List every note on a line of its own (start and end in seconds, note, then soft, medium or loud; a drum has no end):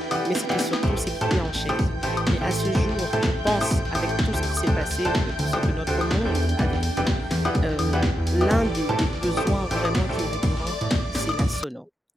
0.00 2.00 E4 loud
0.00 0.83 B4 medium
0.00 0.82 G5 medium
0.00 2.18 G5 medium
0.00 0.82 G6 medium
0.00 snare medium
0.11 0.23 E3 medium
0.11 0.23 E4 medium
0.11 0.23 G4 medium
0.11 0.23 B4 medium
0.11 0.23 D5 medium
0.11 0.23 F#5 loud
0.11 closed hi-hat medium
0.11 open hi-hat loud
0.11 high woodblock medium
0.25 closed hi-hat medium
0.35 snare medium
0.35 snare loud
0.35 closed hi-hat medium
0.49 0.58 E3 medium
0.49 0.58 E4 medium
0.49 0.58 G4 medium
0.49 0.58 B4 medium
0.49 0.58 D5 medium
0.49 0.58 F#5 loud
0.49 snare medium
0.59 snare medium
0.59 closed hi-hat medium
0.59 open hi-hat loud
0.73 snare medium
0.73 snare soft
0.73 closed hi-hat medium
0.73 high woodblock medium
0.83 1.14 A1 loud
0.83 0.95 A3 loud
0.83 0.95 E4 medium
0.83 0.95 G4 medium
0.83 0.95 A4 medium
0.83 7.02 A4 medium
0.83 0.95 C5 medium
0.83 0.95 G5 loud
0.83 8.52 G5 medium
0.83 8.52 G6 medium
0.83 kick loud
0.83 closed hi-hat medium
0.97 5.21 C6 medium
0.97 snare soft
1.02 7.23 E5 medium
1.07 closed hi-hat medium
1.07 open hi-hat loud
1.21 1.28 A2 medium
1.21 1.30 A3 medium
1.21 1.30 E4 medium
1.21 1.30 G4 medium
1.21 1.30 A4 medium
1.21 1.30 C5 medium
1.21 1.30 A5 loud
1.21 closed hi-hat medium
1.31 kick loud
1.31 snare loud
1.31 closed hi-hat medium
1.45 snare medium
1.55 1.72 A1 medium
1.55 closed hi-hat medium
1.55 open hi-hat loud
1.69 1.78 A3 medium
1.69 1.78 E4 medium
1.69 1.78 G4 medium
1.69 1.78 A4 medium
1.69 1.78 C5 medium
1.69 1.78 G5 loud
1.69 closed hi-hat medium
1.69 high woodblock medium
1.79 1.88 A1 medium
1.79 kick loud
1.79 closed hi-hat medium
2.03 2.34 A1 loud
2.03 2.15 A3 medium
2.03 2.15 E4 medium
2.03 2.15 G4 medium
2.03 2.15 A4 medium
2.03 2.15 C5 medium
2.03 2.15 G5 loud
2.03 closed hi-hat medium
2.03 open hi-hat loud
2.17 closed hi-hat medium
2.17 high woodblock medium
2.27 kick loud
2.27 snare loud
2.27 closed hi-hat medium
2.41 2.70 A1 loud
2.41 2.50 A3 medium
2.41 2.50 E4 medium
2.41 2.50 G4 medium
2.41 2.50 A4 medium
2.41 2.50 C5 medium
2.41 2.50 G5 loud
2.51 closed hi-hat medium
2.51 open hi-hat loud
2.65 closed hi-hat medium
2.75 3.06 A1 loud
2.75 2.87 A3 loud
2.75 2.87 E4 medium
2.75 2.87 G4 medium
2.75 2.87 A4 medium
2.75 2.87 C5 medium
2.75 2.87 G5 loud
2.75 kick loud
2.75 closed hi-hat medium
2.89 snare medium
2.99 closed hi-hat medium
2.99 open hi-hat loud
3.13 3.20 A2 medium
3.13 3.22 A3 medium
3.13 3.22 E4 medium
3.13 3.22 G4 medium
3.13 3.22 A4 medium
3.13 3.22 C5 medium
3.13 3.22 A5 loud
3.13 closed hi-hat medium
3.23 kick loud
3.23 snare loud
3.23 closed hi-hat medium
3.47 3.64 A1 loud
3.47 snare medium
3.47 open hi-hat medium
3.47 open hi-hat loud
3.61 3.70 A3 medium
3.61 3.70 E4 medium
3.61 3.70 G4 medium
3.61 3.70 A4 medium
3.61 3.70 C5 medium
3.61 3.70 G5 loud
3.61 closed hi-hat medium
3.61 high woodblock medium
3.71 3.80 A1 loud
3.71 kick loud
3.71 closed hi-hat medium
3.85 snare medium
3.95 4.26 A1 loud
3.95 4.07 A3 medium
3.95 4.07 E4 medium
3.95 4.07 G4 medium
3.95 4.07 A4 medium
3.95 4.07 C5 medium
3.95 4.07 G5 loud
3.95 closed hi-hat medium
3.95 open hi-hat loud
3.95 high woodblock medium
4.09 closed hi-hat medium
4.19 kick loud
4.19 snare loud
4.19 closed hi-hat medium
4.33 4.62 D2 loud
4.33 4.42 E4 medium
4.33 4.42 G4 medium
4.33 4.42 A4 medium
4.33 4.42 C5 medium
4.33 4.42 G5 loud
4.43 7.23 D4 medium
4.43 closed hi-hat medium
4.43 open hi-hat loud
4.57 closed hi-hat medium
4.57 high woodblock medium
4.64 4.98 D2 loud
4.64 4.79 D3 loud
4.64 4.79 D4 medium
4.64 4.79 G4 medium
4.64 4.79 A4 medium
4.64 4.79 C5 medium
4.64 9.29 G5 medium
4.64 4.79 G5 loud
4.64 kick loud
4.64 closed hi-hat medium
4.81 snare soft
4.91 closed hi-hat medium
4.91 open hi-hat loud
5.05 5.12 D1 medium
5.05 5.14 D3 medium
5.05 5.14 D4 medium
5.05 5.14 G4 medium
5.05 5.14 A4 medium
5.05 5.14 C5 medium
5.05 5.14 A5 loud
5.05 closed hi-hat medium
5.15 kick loud
5.15 snare loud
5.15 closed hi-hat medium
5.29 snare medium
5.39 5.56 D2 loud
5.39 closed hi-hat medium
5.39 open hi-hat loud
5.53 5.62 D3 medium
5.53 5.62 D4 medium
5.53 5.62 G4 medium
5.53 5.62 A4 medium
5.53 5.62 C5 medium
5.53 5.62 G5 loud
5.53 closed hi-hat medium
5.53 high woodblock medium
5.63 5.72 D2 medium
5.63 kick loud
5.63 closed hi-hat medium
5.87 6.18 D2 loud
5.87 5.99 D3 medium
5.87 5.99 D4 medium
5.87 5.99 G4 medium
5.87 5.99 A4 medium
5.87 5.99 C5 medium
5.87 5.99 G5 loud
5.87 closed hi-hat medium
5.87 open hi-hat loud
6.01 closed hi-hat medium
6.01 high woodblock medium
6.11 kick loud
6.11 snare loud
6.11 closed hi-hat medium
6.25 6.54 E2 loud
6.25 6.34 E3 medium
6.25 6.34 D4 medium
6.25 6.34 G4 medium
6.25 6.34 A4 medium
6.25 6.34 C5 medium
6.25 6.34 G5 loud
6.35 9.23 E4 medium
6.35 closed hi-hat medium
6.35 open hi-hat loud
6.46 8.51 B4 medium
6.46 closed hi-hat soft
6.59 6.90 E2 loud
6.59 6.71 E3 loud
6.59 6.71 E4 medium
6.59 6.71 G4 medium
6.59 6.71 B4 medium
6.59 6.71 D5 medium
6.59 6.71 F#5 loud
6.59 kick loud
6.59 closed hi-hat medium
6.73 snare medium
6.83 closed hi-hat medium
6.83 open hi-hat loud
6.97 7.04 E1 medium
6.97 7.06 E3 medium
6.97 7.06 E4 medium
6.97 7.06 G4 medium
6.97 7.06 B4 medium
6.97 7.06 D5 medium
6.97 7.06 G5 loud
6.97 closed hi-hat medium
7.07 kick loud
7.07 snare loud
7.07 closed hi-hat medium
7.31 7.48 E2 loud
7.31 snare medium
7.31 open hi-hat medium
7.31 open hi-hat loud
7.45 7.54 E3 loud
7.45 7.54 E4 medium
7.45 7.54 G4 medium
7.45 7.54 B4 medium
7.45 7.54 D5 medium
7.45 7.54 F#5 loud
7.45 closed hi-hat soft
7.45 high woodblock medium
7.55 7.64 E2 loud
7.55 kick loud
7.55 closed hi-hat medium
7.69 snare soft
7.79 8.10 E2 loud
7.79 closed hi-hat medium
7.79 open hi-hat loud
7.79 high woodblock medium
7.93 8.02 E3 medium
7.93 8.02 E4 medium
7.93 8.02 G4 medium
7.93 8.02 B4 medium
7.93 8.02 D5 medium
7.93 8.02 F#5 loud
7.93 closed hi-hat medium
8.03 kick loud
8.03 snare loud
8.03 closed hi-hat medium
8.17 8.46 E2 loud
8.27 closed hi-hat medium
8.27 open hi-hat loud
8.41 8.49 A3 medium
8.41 8.49 E4 medium
8.41 8.49 G4 medium
8.41 8.49 B4 medium
8.41 8.49 D5 medium
8.41 8.49 G5 medium
8.41 closed hi-hat medium
8.41 high woodblock medium
8.51 8.82 A1 loud
8.51 8.63 A3 loud
8.51 8.63 E4 medium
8.51 8.63 G4 medium
8.51 8.63 A4 medium
8.51 10.43 A4 medium
8.51 8.63 C5 medium
8.51 11.64 D5 medium
8.51 8.63 G5 loud
8.51 11.64 D6 medium
8.51 kick loud
8.51 closed hi-hat medium
8.51 ride medium
8.65 10.43 E5 medium
8.65 snare soft
8.69 10.43 C6 medium
8.75 closed hi-hat medium
8.75 open hi-hat loud
8.89 8.96 A2 medium
8.89 8.98 A3 medium
8.89 8.98 E4 medium
8.89 8.98 G4 medium
8.89 8.98 A4 medium
8.89 8.98 C5 medium
8.89 8.98 A5 loud
8.89 closed hi-hat medium
8.99 kick loud
8.99 snare loud
8.99 closed hi-hat medium
8.99 ride medium
9.13 snare medium
9.23 9.40 A1 loud
9.23 closed hi-hat medium
9.23 open hi-hat loud
9.37 9.46 A3 medium
9.37 9.46 E4 medium
9.37 9.46 G4 medium
9.37 9.46 A4 medium
9.37 9.46 C5 medium
9.37 9.46 G5 loud
9.37 closed hi-hat soft
9.37 high woodblock medium
9.47 9.56 A1 medium
9.47 kick loud
9.47 closed hi-hat medium
9.47 ride medium
9.71 10.02 A1 loud
9.71 9.83 A3 medium
9.71 9.83 E4 medium
9.71 9.83 G4 medium
9.71 9.83 A4 medium
9.71 9.83 C5 medium
9.71 9.83 G5 loud
9.71 closed hi-hat medium
9.71 open hi-hat loud
9.85 closed hi-hat soft
9.85 high woodblock medium
9.95 kick loud
9.95 snare loud
9.95 closed hi-hat medium
9.95 ride medium
10.09 10.38 A1 loud
10.09 10.18 A3 medium
10.09 10.18 E4 medium
10.09 10.18 G4 medium
10.09 10.18 A4 medium
10.09 10.18 C5 medium
10.09 10.18 G5 loud
10.19 closed hi-hat medium
10.19 open hi-hat loud
10.33 closed hi-hat medium
10.43 10.74 A1 loud
10.43 kick loud
10.43 closed hi-hat medium
10.43 ride medium
10.57 snare medium
10.67 closed hi-hat medium
10.67 open hi-hat loud
10.81 10.88 A2 medium
10.81 closed hi-hat medium
10.91 kick loud
10.91 snare loud
10.91 closed hi-hat medium
10.91 ride medium
11.15 11.32 A1 loud
11.15 snare medium
11.15 open hi-hat medium
11.15 open hi-hat loud
11.29 closed hi-hat soft
11.29 high woodblock medium
11.39 11.48 A1 medium
11.39 kick loud
11.39 closed hi-hat medium
11.39 ride medium
11.53 snare soft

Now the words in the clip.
mais c'était surtout s'équiper en chaises. Mais à ce jour, je pense, avec tout ce qui s'est passé, que tout ce que notre monde a vécu, euh, l'un des, des, besoins vraiment qui est récurrent, c'est la sono